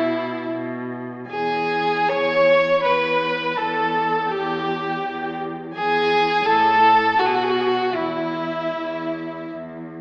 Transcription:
Already playing: B2 E4 E5
0.51 B2
1.30 E2 G#4 G#5
2.09 E2 C#5 C#6
2.84 E2 B4 B5
3.56 E2 A4 A5
4.31 E2 G4 G5
5.05 E2
5.75 E2 G#4 G#5
6.46 A2 A4 A5
7.18 B2 F#4 F#5
7.26 G#4
7.35 F#4
7.43 G#4
7.50 F#4
7.60 G#4
7.67 F#4
7.95 E2 E4 E5
8.75 E2
9.52 E2

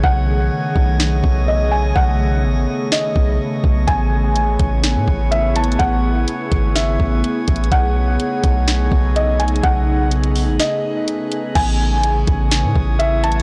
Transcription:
Already playing: C#3 D#3 A3 G#4 C#5
0.04 B1 A3 B3 G#4 D#5 F#5, kick
0.76 B1, kick
1.00 snare
1.24 B1, kick
1.48 D#5
1.71 G#5
1.96 B1 F#5, kick
2.44 A1
2.92 D#5, snare
3.16 B1, kick
3.64 B1, kick
3.87 A1 B3 E4 G#4 C#5 G#5, kick, closed hi-hat
4.36 closed hi-hat
4.60 A1, kick, closed hi-hat
4.84 snare, closed hi-hat
4.96 A2
5.08 A1, kick
5.31 E5, closed hi-hat
5.56 A5, closed hi-hat
5.64 closed hi-hat
5.72 closed hi-hat
5.79 A1 F#5, kick, closed hi-hat
6.28 closed hi-hat
6.52 G#1, kick, closed hi-hat
6.75 E5, snare, closed hi-hat
7.00 A1, kick
7.24 closed hi-hat
7.48 A1, kick, closed hi-hat
7.56 closed hi-hat
7.64 closed hi-hat
7.72 B1 C#3 A3 D#4 F#5, kick, closed hi-hat
8.20 closed hi-hat
8.44 B1, kick, closed hi-hat
8.68 snare, closed hi-hat
8.92 B1, kick
9.16 D#5, closed hi-hat
9.39 G#5, closed hi-hat
9.48 closed hi-hat
9.56 closed hi-hat
9.63 B1 B4 F#5, kick, closed hi-hat
10.11 closed hi-hat
10.24 closed hi-hat
10.36 open hi-hat
10.48 A1
10.60 D#5, snare, closed hi-hat
11.08 closed hi-hat
11.32 closed hi-hat
11.55 A1 C#3 E3 A3 B3 E4 G#4 C#5 G#5, kick, closed hi-hat, crash
12.04 closed hi-hat
12.27 A1, kick, closed hi-hat
12.51 snare, closed hi-hat
12.64 A2
12.76 A1, kick
12.99 E5, closed hi-hat
13.24 A5, closed hi-hat
13.32 closed hi-hat

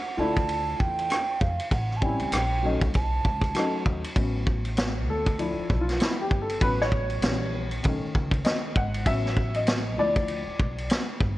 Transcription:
Already playing: F#5
0.17 D2 A3 D4 E4 F4 A5
0.36 kick, ride
0.49 ride
0.80 E2 G5, kick
0.99 ride
1.10 cross-stick, hi-hat pedal, ride
1.41 F2 F5, kick
1.60 ride
1.71 A1 F#5, kick, ride
1.91 cross-stick
1.97 A5
2.01 G3 C4 C#4 E4 G#5, kick
2.19 C#2, ride
2.32 A#1 G5, cross-stick, hi-hat pedal, ride
2.63 F#3 A3 C#4 D#4
2.81 C2, kick, ride
2.94 B1 A5, kick, ride
3.25 C#2, kick
3.41 kick, ride
3.55 F#3 A3 C#4 D#4, cross-stick, hi-hat pedal, ride
3.86 D#2, kick
4.04 ride
4.16 A1 F#3 B3 C#4, kick, ride
4.47 kick
4.65 ride
4.77 snare, hi-hat pedal, ride
5.07 D2 A4
5.26 kick, ride
5.39 F3 D4 E4, ride
5.57 muted upright bass stroke
5.70 B1, kick
5.81 F4
5.89 snare, ride
6.00 E4, snare, hi-hat pedal, ride
6.21 G4
6.31 G1, kick
6.42 A4
6.50 ride
6.61 A1 F#3 B3 C#4 B4, kick, ride
6.81 C#5, snare
6.92 kick
7.10 ride
7.22 A#1 E3 G3 C#4, snare, hi-hat pedal, ride
7.71 ride
7.83 B1 D#3 A3 C#4, kick, ride
8.02 muted upright bass stroke
8.15 C#2, kick
8.31 kick, ride
8.45 D#5, snare, hi-hat pedal, ride
8.76 G#1 F#5, kick
8.94 ride
9.06 A1 F#3 B3 C#4 E5, kick, ride
9.26 snare
9.37 kick
9.54 D#5, ride
9.67 snare, hi-hat pedal, ride
9.98 D2 F3 D4 E4 D5
10.16 kick, ride
10.28 ride
10.47 muted upright bass stroke
10.59 B1, kick
10.78 ride
10.90 snare, hi-hat pedal, ride
11.20 G1, kick

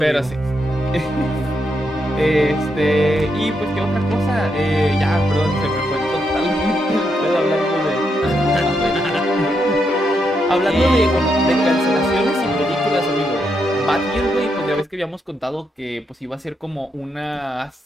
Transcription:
0.14 C2 C3
0.58 D#4 G4 C5
1.02 C2 C3
1.46 D#4 G4 C5
1.90 C2 C3
2.33 D#4 G4 C5
2.74 G1 G2 D4 F4 B4
3.17 D4 F4 B4
3.60 G1 G2
4.05 D4 F4 B4
4.52 G1 G2 G5
5.01 D4 F4 B4
5.27 B5
5.50 C2 G3 D#4 G4 C5 C6
5.73 C4
5.97 D#4 G5
6.20 G4
6.44 D#4
6.67 C4
6.90 G3 F4 D#5
7.13 C4
7.35 D#4 G4 D5
7.58 G4
7.80 D#4 D#5
8.01 C4
8.23 D2 B3 D4 F4 F5
8.45 D4
8.66 F4
8.86 G4
9.07 F4 G4 B4
9.29 D4
9.50 B3 B4
9.70 D4
9.92 F4 G4
10.11 G4
10.33 F4
10.54 D4
10.73 D#2 G3 C4 D#4 D#5 C6
10.94 C4
11.15 D#4 A#5
11.36 G4
11.59 D#4 A#4 G#5
11.80 C4
12.02 G3 G5
12.24 C4
12.46 F2 D3 G#3 D4 G#4 D5 F5
12.70 D4
12.93 F4
13.16 G#4
13.39 G2 G3 G4 B4 D#5
13.63 B3
13.88 D4
14.13 G4
14.37 D4 D5
14.63 B3

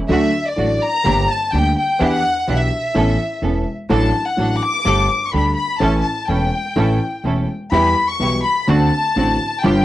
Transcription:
0.08 D2 D3 F#3 A3 D4 F#4 A4 E5
0.45 D5
0.56 A1 A2 F#3 A3 D4 F#4 A4
0.80 A#5
1.04 G1 G2 D3 G3 A#3 D4 G4
1.29 A5
1.52 D2 D3 G3 A#3 D4 G4 G5
1.78 G5
1.99 E2 E3 B3 D4 E4 G4 F#5
2.47 B1 B2 E3 B3 D4 E4 G4 E5
2.94 A1 A2 E3 B3 C#4 A4
3.42 E1 E2 E3 B3 C#4 A4
3.89 A1 A2 F#3 A3 D4 F#4 A4 A5
4.25 F#5
4.36 A1 A2 F#3 A3 D4 F#4 A4
4.60 D6
4.85 G1 G2 G3 A3 D4 G4 A4
5.26 C#6
5.30 D2 D3 G3 A3 D4 G4 A4 B5
5.54 B5
5.78 A1 A2 E3 A3 C#4 E4 A4 A5
6.02 A5
6.25 E1 E2 E3 A3 C#4 E4 A4 G5
6.76 A1 A2 E3 A3 C#4 E4 A4
7.23 E1 E2 E3 A3 C#4 E4 A4
7.72 E2 E3 G3 B3 E4 G4 B5
8.08 C#6
8.19 B1 B2 E3 G3 B3 E4 G4
8.44 B5
8.67 D2 D3 A3 C4 D4 F#4 A5
9.16 A1 A2 D3 A3 C4 D4 F#4
9.63 G1 G2 D3 G3 B3 F4 G4 G5

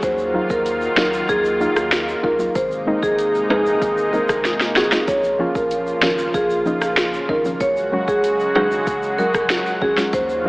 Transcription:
Already playing: F#3
0.03 D#2 D#3 A#3 F4 C5, kick, closed hi-hat, shaker
0.18 shaker
0.33 F#3 A#3 D#4 F4
0.50 D#2 A#4, kick, shaker
0.66 closed hi-hat, shaker
0.82 shaker
0.96 C#2 F#3 A#3 D#4 F4 A#4, finger snap, snare
1.13 shaker
1.29 D#2 G#4, kick, closed hi-hat, shaker
1.45 shaker
1.60 F#3 A#3 D#4 F4, shaker
1.76 D#2, cross-stick, shaker
1.91 finger snap, snare, closed hi-hat, shaker
2.08 shaker
2.23 C#2 D#4 F4 A#4, kick
2.39 F#3 A#3 D#4 F4, shaker
2.55 G#1 C3 G#3 D#4 C5, kick, closed hi-hat, shaker
2.72 shaker
2.86 G#3 A#3 C4 D#4
3.03 G#1 G#4, kick, shaker
3.19 closed hi-hat, shaker
3.35 shaker
3.49 A#1 G#3 A#3 C4 D#4 G#4, high timbale
3.66 shaker
3.82 G#1, kick, closed hi-hat, shaker
3.98 shaker
4.12 G#3 A#3 C4 D#4 A#4, shaker
4.29 G#1, kick, cross-stick, shaker
4.45 snare, closed hi-hat, shaker
4.61 snare, shaker
4.76 A#1 C4 F#4 G#4, snare
4.92 G#3 A#3 C4 D#4, snare, shaker
5.08 A#1 C#3 F3 F4 C#5, kick, closed hi-hat, shaker
5.24 shaker
5.39 F3 A#3 C#4 F4
5.55 A#1 A#4, kick, shaker
5.71 closed hi-hat, shaker
5.87 shaker
6.02 G#1 F3 A#3 C#4 F4 A#4, finger snap, snare
6.19 shaker
6.34 A#1 G#4, kick, closed hi-hat, shaker
6.50 shaker
6.65 F3 A#3 C#4 D#4, shaker
6.81 A#1, cross-stick, shaker
6.96 finger snap, snare, closed hi-hat, shaker
7.14 shaker
7.29 G#1 C#4 D#4 A#4, kick
7.44 F3 A#3 C#4 F4, shaker
7.60 F#1 F#3 G#3 F#4 C#5, kick, closed hi-hat, shaker
7.77 shaker
7.92 F#3 G#3 C#4 F#4
8.08 F#1 G#4, kick, shaker
8.24 closed hi-hat, shaker
8.40 shaker
8.55 G#1 F#3 G#3 C#4 F#4 G#4, high timbale
8.71 shaker
8.87 F#1, kick, closed hi-hat, shaker
9.03 shaker
9.18 F#3 G#3 C#4 F#4 A#4, shaker
9.34 F#1, kick, cross-stick, shaker
9.49 finger snap, snare, closed hi-hat, shaker
9.66 shaker
9.81 G#1 C#4 F#4 G#4, kick
9.97 F#3 G#3 C#4 F4, snare, shaker
10.13 D#2 D#3 A#3 F4 C5, kick, closed hi-hat, shaker
10.29 shaker
10.44 F#3 A#3

